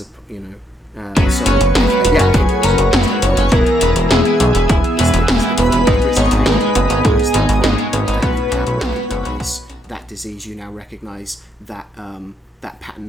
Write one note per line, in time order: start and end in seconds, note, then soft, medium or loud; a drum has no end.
1.17 1.29 F#1 loud
1.17 1.21 F#3 medium
1.17 2.90 F#3 medium
1.17 2.90 B3 medium
1.17 2.90 C#4 medium
1.17 2.90 F#4 medium
1.17 2.90 B4 medium
1.17 3.50 B4 medium
1.17 3.50 C#5 medium
1.17 3.50 F#5 medium
1.17 3.50 C#6 medium
1.17 kick loud
1.17 closed hi-hat medium
1.31 closed hi-hat soft
1.46 1.58 F#1 medium
1.46 1.57 C#4 medium
1.46 1.75 C#5 loud
1.46 closed hi-hat medium
1.61 1.73 F#1 medium
1.61 closed hi-hat medium
1.75 1.87 F#1 loud
1.75 1.83 F#3 medium
1.75 2.15 B4 loud
1.75 snare loud
1.75 closed hi-hat medium
1.90 1.97 F#3 medium
1.90 closed hi-hat soft
2.05 2.17 E1 medium
2.05 closed hi-hat medium
2.15 2.36 A#4 loud
2.19 2.32 F#1 medium
2.19 2.27 C#4 medium
2.19 closed hi-hat medium
2.34 2.46 F#1 loud
2.34 2.39 F#3 medium
2.34 2.66 G#4 loud
2.34 2.65 G#4 loud
2.34 kick loud
2.34 closed hi-hat medium
2.49 closed hi-hat soft
2.63 2.76 F#1 medium
2.63 2.75 C#4 medium
2.63 2.95 A#4 medium
2.63 2.95 A#4 loud
2.63 closed hi-hat medium
2.78 2.90 F#1 medium
2.78 closed hi-hat medium
2.93 3.05 F#1 loud
2.93 3.00 F#3 medium
2.93 3.48 F#3 medium
2.93 3.48 B3 medium
2.93 3.48 C#4 medium
2.93 3.48 F#4 medium
2.93 3.24 B4 loud
2.93 3.48 C#5 medium
2.93 snare loud
2.93 closed hi-hat medium
3.08 3.15 F#3 medium
3.08 closed hi-hat soft
3.22 3.35 F#1 medium
3.22 3.54 C#5 loud
3.22 closed hi-hat medium
3.37 3.49 F#1 medium
3.37 3.44 C#4 medium
3.37 closed hi-hat medium
3.52 3.64 E1 loud
3.52 4.95 E3 medium
3.52 4.95 B3 medium
3.52 10.54 B3 medium
3.52 3.56 E4 medium
3.52 4.95 E4 medium
3.52 4.95 G#4 medium
3.52 4.12 A#4 loud
3.52 4.13 A#4 loud
3.52 5.85 E5 medium
3.52 5.85 G#5 medium
3.52 5.85 E6 medium
3.52 kick loud
3.52 closed hi-hat medium
3.66 closed hi-hat soft
3.81 3.93 E1 medium
3.81 3.92 B4 medium
3.81 closed hi-hat medium
3.96 4.08 E1 medium
3.96 closed hi-hat medium
4.11 4.23 E1 loud
4.11 4.18 E4 medium
4.11 5.28 G#4 medium
4.11 5.29 G#4 medium
4.11 snare loud
4.11 closed hi-hat medium
4.25 4.33 E4 medium
4.25 closed hi-hat soft
4.40 4.52 B1 medium
4.40 closed hi-hat medium
4.55 4.67 E1 medium
4.55 4.62 B4 medium
4.55 closed hi-hat medium
4.69 4.82 E1 loud
4.69 4.74 E4 medium
4.69 kick loud
4.69 closed hi-hat medium
4.84 closed hi-hat soft
4.99 5.11 E1 medium
4.99 5.84 E3 medium
4.99 5.84 B3 medium
4.99 5.84 E4 medium
4.99 5.84 G#4 medium
4.99 5.10 B4 medium
4.99 5.84 B4 medium
4.99 closed hi-hat medium
5.14 5.26 E1 medium
5.14 closed hi-hat medium
5.28 5.40 E1 medium
5.28 5.36 E4 medium
5.28 snare loud
5.28 closed hi-hat medium
5.43 5.50 E4 medium
5.43 closed hi-hat soft
5.58 5.70 E1 medium
5.58 6.13 B4 loud
5.58 closed hi-hat medium
5.72 5.85 E1 medium
5.72 5.80 B4 medium
5.72 closed hi-hat medium
5.87 5.99 G#1 medium
5.87 7.60 G#2 medium
5.87 5.92 G#3 medium
5.87 7.60 B3 medium
5.87 6.15 D#4 loud
5.87 7.60 D#4 medium
5.87 7.60 G#4 medium
5.87 7.60 B4 medium
5.87 8.20 D#5 medium
5.87 8.20 G#5 medium
5.87 8.20 D#6 medium
5.87 kick loud
5.87 closed hi-hat medium
6.02 closed hi-hat soft
6.16 6.29 G#1 medium
6.16 6.42 B3 medium
6.16 6.28 D#4 medium
6.16 6.30 C#5 loud
6.16 closed hi-hat medium
6.31 6.43 G#1 medium
6.31 closed hi-hat medium
6.46 6.58 G#1 loud
6.46 6.71 G#3 loud
6.46 6.53 G#3 medium
6.46 7.06 B4 loud
6.46 7.07 B4 loud
6.46 snare loud
6.46 closed hi-hat medium
6.61 6.68 G#3 medium
6.61 closed hi-hat soft
6.75 6.88 F#1 medium
6.75 7.01 B3 loud
6.75 closed hi-hat medium
6.90 7.02 G#1 medium
6.90 6.97 D#4 medium
6.90 closed hi-hat medium
7.05 7.17 G#1 loud
7.05 7.09 G#3 medium
7.05 7.30 D#4 loud
7.05 7.64 G#4 medium
7.05 kick loud
7.05 closed hi-hat medium
7.19 closed hi-hat soft
7.34 7.46 G#1 medium
7.34 7.45 D#4 medium
7.34 7.62 G#4 medium
7.34 closed hi-hat medium
7.49 7.61 G#1 medium
7.49 closed hi-hat medium
7.64 7.76 G#1 loud
7.64 8.19 G#2 medium
7.64 7.71 G#3 medium
7.64 8.19 B3 medium
7.64 7.92 D#4 loud
7.64 8.19 D#4 medium
7.64 8.19 G#4 medium
7.64 8.19 C#5 medium
7.64 snare loud
7.64 closed hi-hat medium
7.78 7.86 G#3 medium
7.78 closed hi-hat soft
7.93 8.05 G#1 medium
7.93 8.18 B3 medium
7.93 10.24 B4 loud
7.93 closed hi-hat medium
8.08 8.20 G#1 medium
8.08 8.15 D#4 medium
8.08 closed hi-hat medium
8.22 8.35 B1 medium
8.22 9.66 B2 medium
8.22 8.27 B3 medium
8.22 8.47 B3 loud
8.22 9.66 B3 medium
8.22 9.66 C#4 medium
8.22 9.66 F#4 medium
8.22 9.66 B4 loud
8.22 10.56 C#5 medium
8.22 10.55 F#5 medium
8.22 10.55 C#6 medium
8.22 kick loud
8.22 closed hi-hat medium
8.37 closed hi-hat soft
8.52 8.64 B1 medium
8.52 8.77 C#4 loud
8.52 8.63 F#4 medium
8.52 closed hi-hat medium
8.67 8.79 B1 medium
8.67 closed hi-hat medium
8.81 8.93 B1 loud
8.81 8.89 B3 medium
8.81 9.06 F#4 loud
8.81 snare loud
8.81 closed hi-hat soft
8.96 9.03 B3 medium
8.96 closed hi-hat soft
9.10 9.23 F#1 medium
9.10 9.39 B4 medium
9.10 closed hi-hat medium
9.25 9.38 B1 medium
9.25 9.33 F#4 medium
9.25 closed hi-hat medium
9.40 9.52 B1 loud
9.40 9.44 B3 medium
9.40 9.68 F#4 loud
9.40 kick loud
9.40 closed hi-hat soft
9.55 closed hi-hat soft
9.69 9.82 B1 medium
9.69 9.95 C#4 medium
9.69 9.80 F#4 medium
9.69 closed hi-hat medium
9.84 9.96 B1 medium
9.84 closed hi-hat soft
9.99 10.11 B1 loud
9.99 10.06 B3 medium
9.99 10.24 B3 loud
9.99 snare loud
9.99 closed hi-hat medium
10.13 10.21 B3 medium
10.13 closed hi-hat soft
10.28 10.40 B1 medium
10.28 10.53 C#4 loud
10.28 closed hi-hat medium
10.43 10.55 B1 medium
10.43 10.50 F#4 medium
10.43 closed hi-hat medium